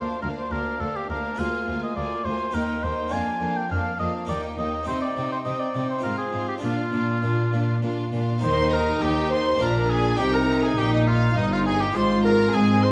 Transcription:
Already playing: D2 A#3 D4 F4 C5 F5
0.22 D2 A#3 D4 A#4 F5
0.39 C5
0.51 D2 A#3 D4 A#4 F5
0.80 D2 A#3 D4 A4 F5
0.96 G4
1.09 D2 A#3 D4 A#4 F5
1.35 A#3 F4 G#4
1.39 D2 A#3 F4 F5 G#5
1.67 D2 A#3 F4 G#5
1.83 D#5
1.96 D2 A#3 F4 D5 G#5
2.25 D2 A#3 F4 C5 G#5
2.51 A#3 D#4 G4 A#4 G5
2.55 D#2 A#3 D#4
2.83 D#2 A#3 D#4 C5 G5
3.08 A#3 D4 F4
3.12 F2 A#3 D4 F5 G#5
3.41 F2 A#3 D4 F5
3.57 G5
3.70 F2 A#3 D4 F5
3.99 F2 A#3 D4 D#5 F5
4.25 A#3 D#4 G4 D5 G5
4.29 D#2 A#3 D#4
4.58 D#2 A#3 D#4 D#5 G5
4.83 C3 C4 D#4 G4
4.87 C3 C4 D#4 C5 G5
5.02 D5
5.16 C3 C4 D#4 G5
5.32 C5
5.45 C3 C4 D#4 D#5 G5
5.59 D5
5.74 C3 C4 D#4 G5
5.90 C5
5.99 C4 F4
6.03 G#2 C4 F4 A#4 F5
6.17 G#4
6.33 G#2 C4 F4 F5
6.48 G4
6.58 D4 F4
6.62 A#2 D4 F4 F5
6.92 A#2 D4 F4 F5
7.23 A#2 D4 F4 F5
7.53 A#2 D4 F4 F5
7.82 A#2 D4 F4 F5
8.12 A#2 D4 F4 F5
8.38 A#3 D#4 G4
8.42 D#2 D#3 D#4 C5 C6
8.72 A#4 A#5
9.02 D#2 G4 G5
9.31 C5 C6
9.56 A#3 D4 F4
9.60 A#1 A#2 D4 A#4 A#5
9.90 G#4 G#5
10.17 C2 C3 D#4 G4 G5
10.33 A#4 A#5
10.63 G#4 G#5
10.77 A#1 A#2 G4 G5
10.92 D#4 D#5
11.07 F4 F5
11.36 G1 G2 D#4 D#5
11.52 F4 F5
11.66 G#4 G#5
11.80 G4 G5
11.92 G#1 G#2 D#4 F4 C5 C6
11.96 C5
12.25 A#4 A#5
12.53 G#2 G#3 C4 G#4 G#5
12.82 C5 C6

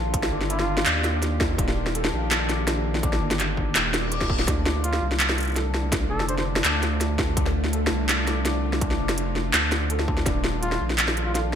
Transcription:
Already playing: A#1 D#3 A#3 D4 F4 G4 A4
0.14 kick, closed hi-hat
0.23 snare
0.32 G1 D5
0.41 snare
0.50 D4 F4, closed hi-hat
0.59 snare
0.77 snare
0.86 D#2 D4, clap, closed hi-hat
1.04 snare, closed hi-hat
1.22 snare, closed hi-hat
1.40 kick, snare
1.58 D#1, kick, closed hi-hat
1.68 snare
1.86 snare
1.95 A4, closed hi-hat
2.04 snare
2.13 A#1
2.31 clap, snare, closed hi-hat
2.49 D5, snare, closed hi-hat
2.67 D4, snare, closed hi-hat
2.95 snare
3.03 D4, kick, closed hi-hat
3.13 snare
3.21 G1
3.31 snare, closed hi-hat
3.40 clap, closed hi-hat
3.57 kick
3.76 D#1, clap, snare, closed hi-hat, reverse cymbal
3.94 snare, closed hi-hat
4.12 D5, closed hi-hat
4.21 kick, snare
4.30 kick
4.39 snare
4.48 D2 D3 A3 D4 F4, kick, snare, closed hi-hat
4.66 snare
4.84 F4, closed hi-hat
4.93 snare
5.02 C2
5.11 snare
5.20 clap, closed hi-hat
5.29 snare
5.38 closed hi-hat
5.40 closed hi-hat
5.43 closed hi-hat
5.45 closed hi-hat
5.50 closed hi-hat
5.52 closed hi-hat
5.54 A4, snare, closed hi-hat
5.56 closed hi-hat
5.74 snare
5.92 kick, snare, closed hi-hat
6.10 F1 A4 D5
6.20 snare
6.28 D4 C5, closed hi-hat
6.38 C5, snare
6.56 snare
6.64 D2 D4, clap, closed hi-hat
6.83 snare, closed hi-hat
7.01 snare, closed hi-hat
7.19 kick, snare
7.37 D2 C4, kick, closed hi-hat
7.46 snare
7.64 snare
7.73 A4, closed hi-hat
7.87 snare
7.91 C2
8.09 clap, snare, closed hi-hat
8.27 D5, snare, closed hi-hat
8.45 D4, snare, closed hi-hat
8.73 snare
8.81 D4, kick, closed hi-hat
8.91 snare
9.00 F1
9.09 snare, closed hi-hat
9.18 closed hi-hat
9.36 snare
9.54 D2, clap, snare, closed hi-hat
9.72 snare, closed hi-hat
9.90 A4, closed hi-hat
9.99 snare
10.08 kick
10.17 snare
10.26 D#1 D#3 A#3 D4 G4, kick, snare, closed hi-hat
10.44 snare
10.62 F4, closed hi-hat
10.72 snare
10.81 A#1
10.90 snare
10.98 clap, closed hi-hat
11.08 snare
11.17 closed hi-hat
11.26 F4
11.35 F4 A4, snare, closed hi-hat

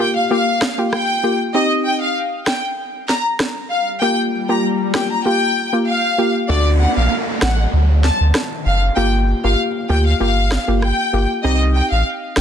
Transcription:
Already playing: downlifter
0.00 A#3 F4 G4 G5
0.16 F5
0.31 A#3 F4 G4 F5
0.61 cross-stick, snare
0.78 A#3 F4 G4
0.93 G5, cross-stick
1.23 A#3 F4 G4
1.54 C4 D#4 G4 D#5, swell
1.85 G5
2.02 F5
2.47 G5, cross-stick, snare
3.09 A#5, snare
3.39 cross-stick, snare
3.71 F5
4.02 A#3 F4 G4 G5
4.49 A#3 F4 G4 A#5
4.94 A#3 F4 G4 G5, cross-stick, snare
5.11 A#5
5.25 A#3 F4 G4 G5
5.73 A#3 F4 G4
5.87 F5
6.18 A#3 F4 G4
6.49 D2 A3 D4 F#4 D5, downlifter
6.80 F#5
6.97 A#1 F5
7.41 A1 F#5, cross-stick, snare
7.73 D2
8.04 A5, snare
8.20 D2
8.34 cross-stick, snare
8.66 F#1 F5
8.96 G1 A#3 F4 G4 G5
9.44 G1 A#3 F4 G4 F5
9.89 D2 A#3 F4 G4 G5
10.06 F5
10.20 G1 A#3 F4 G4 F5
10.51 cross-stick, snare
10.68 G1 A#3 F4 G4
10.82 G5, cross-stick
11.13 G1 A#3 F4 G4
11.44 C2 C4 D#4 G4 D#5
11.75 G5
11.91 A1 F5
12.36 G1 G5, cross-stick, snare

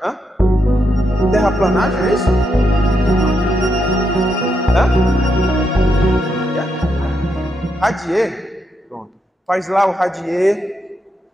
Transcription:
0.39 G#1 F#3 B3 F4 G#4 D#5 F5
0.66 B3
1.20 F#3
1.33 D#4
1.60 F#3
1.73 F#4
2.00 F#3
2.27 B1 F#3
2.54 G#1 B3
3.07 F#3
3.21 D#4
3.47 F#3
3.61 F#4
3.88 F#3
4.14 F#3
4.41 B3
4.68 B1 D#3 B3 A#4 C#5
4.95 F#3
5.08 C#4
5.35 F#3
5.48 D#4
5.75 F#1 F#3
6.02 B1 F#3
6.29 B3
6.82 C#2 F3 F4
6.96 C#4
7.22 F3
7.36 D#4
7.63 F3
7.89 F3
8.16 B3
8.43 F3
8.70 F3
8.83 D#4

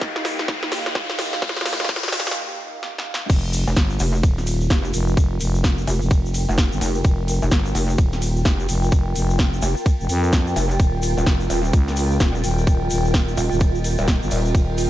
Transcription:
Already playing: A#3 D#4 F4 G4 A#4 D#5 F5 G5, riser
0.01 kick, snare
0.16 snare
0.25 snare, open hi-hat
0.39 snare
0.48 kick, snare
0.63 snare
0.72 snare, open hi-hat
0.86 snare
0.95 kick, snare
1.10 snare
1.19 snare, open hi-hat
1.33 snare
1.42 kick, snare
1.49 snare
1.57 snare
1.61 snare
1.66 snare, open hi-hat
1.73 snare
1.80 snare
1.85 snare
1.89 kick, snare
1.96 snare
2.03 snare
2.08 snare
2.12 snare, open hi-hat
2.20 snare
2.27 snare
2.31 snare
2.83 snare
2.98 snare
3.14 snare
3.30 F1 C4 F4 G4 F5, kick, crash, ride, shaker
3.40 A#4
3.53 open hi-hat, ride, shaker
3.67 F1, shaker
3.76 G1, kick, snare, ride, shaker
3.90 shaker
3.99 F1, open hi-hat, ride, shaker
4.15 shaker
4.23 D#1, kick, ride, shaker
4.38 snare, shaker
4.46 open hi-hat, ride, shaker
4.61 shaker
4.70 F1, kick, snare, ride, shaker
4.84 shaker
4.94 F1, open hi-hat, ride, shaker
5.05 G5, shaker
5.17 F1, kick, ride, shaker
5.40 F1, open hi-hat, ride, shaker
5.55 shaker
5.64 kick, snare, ride, shaker
5.78 shaker
5.87 F1, open hi-hat, ride, shaker
6.02 F1, shaker
6.11 kick, ride, shaker
6.26 shaker
6.34 open hi-hat, ride, shaker
6.49 F1, shaker
6.58 kick, snare, ride, shaker
6.72 G1, shaker
6.81 F1, open hi-hat, ride, shaker
6.94 shaker
7.04 F1, kick, ride, shaker
7.28 open hi-hat, ride, shaker
7.42 F1, shaker
7.51 G1, kick, snare, ride, shaker
7.66 shaker
7.75 F1, open hi-hat, ride, shaker
7.89 shaker
7.98 D#1, kick, ride, shaker
8.13 snare, shaker
8.22 open hi-hat, ride, shaker
8.36 shaker
8.45 F1, kick, snare, ride, shaker
8.60 shaker
8.69 F1, open hi-hat, ride, shaker
8.83 shaker
8.92 F1, kick, ride, shaker
9.15 F1, open hi-hat, ride, shaker
9.30 shaker
9.39 kick, snare, ride, shaker
9.54 shaker
9.62 F1, open hi-hat, ride, shaker
9.77 shaker
9.86 kick, ride, shaker
10.00 F1, shaker
10.09 F2, open hi-hat, ride, shaker
10.23 shaker
10.32 kick, snare, ride, shaker
10.47 shaker
10.56 F1, open hi-hat, ride, shaker
10.71 shaker
10.80 D#1 G4 A#4, kick, ride, shaker
11.02 open hi-hat, ride, shaker
11.17 D#1, shaker
11.26 F1, kick, snare, ride, shaker
11.40 shaker
11.50 D#1, open hi-hat, ride, shaker
11.65 shaker
11.73 C#2, kick, ride, shaker
11.88 snare, shaker
11.96 open hi-hat, ride, shaker
12.08 D#5, shaker
12.20 D#1, kick, snare, ride, shaker
12.35 shaker
12.44 D#1, open hi-hat, ride, shaker
12.58 shaker
12.67 D#1, kick, ride, shaker
12.90 D#1, open hi-hat, ride, shaker
13.05 shaker
13.14 kick, snare, ride, shaker
13.28 shaker
13.37 D#1, open hi-hat, ride, shaker
13.52 D#1, shaker
13.60 kick, ride, shaker
13.75 shaker
13.84 open hi-hat, ride, shaker
13.98 D#1, shaker
14.08 kick, snare, ride, shaker
14.22 G1, shaker
14.31 D#1, open hi-hat, ride, shaker
14.45 shaker
14.55 D#1, kick, ride, shaker
14.78 open hi-hat, ride, shaker

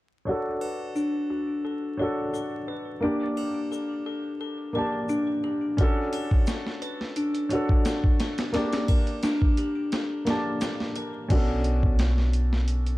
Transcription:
0.25 D4 F#4 A4 C#5
0.31 A4
0.61 B4, triangle
0.96 D4, shaker
1.30 F#4
1.65 A4
1.97 D4 F#4 A4 C#5
2.03 A4
2.34 A4, shaker
2.68 B4
3.01 A#3 D4 G4
3.37 G4, triangle
3.71 A4, shaker
4.06 A4
4.41 A4
4.73 A#3 D4 G4 A#4
4.78 A5
5.09 D4, shaker
5.44 G4
5.77 C#4 D4 F#4 A4, kick, closed hi-hat
5.82 A4
6.13 A4, closed hi-hat, triangle
6.31 kick
6.47 A4, snare, closed hi-hat, shaker
6.67 snare
6.82 B4, closed hi-hat
7.01 snare
7.16 D4, closed hi-hat
7.35 closed hi-hat
7.49 D4 F#4 C#5, closed hi-hat
7.55 A4
7.69 kick
7.85 A4, snare, closed hi-hat, shaker
8.04 kick
8.20 A4, snare, closed hi-hat
8.38 snare, closed hi-hat
8.53 A#3 D4 G4 A4, snare, closed hi-hat
8.73 snare, closed hi-hat
8.88 A#4, kick, closed hi-hat, triangle
9.07 closed hi-hat
9.23 D4, snare, closed hi-hat, shaker
9.42 kick
9.57 G4, closed hi-hat
9.92 A4, snare, closed hi-hat
10.25 A#3 D4 G4 A4, snare, closed hi-hat
10.30 A5
10.61 A4, snare, closed hi-hat, shaker
10.80 snare
10.95 A#4, closed hi-hat
11.28 B1 C#4 D4 F#4, kick, closed hi-hat, crash
11.34 A4
11.64 closed hi-hat
11.83 kick
11.99 snare, closed hi-hat
12.18 snare
12.33 closed hi-hat
12.53 snare
12.68 closed hi-hat
12.86 closed hi-hat

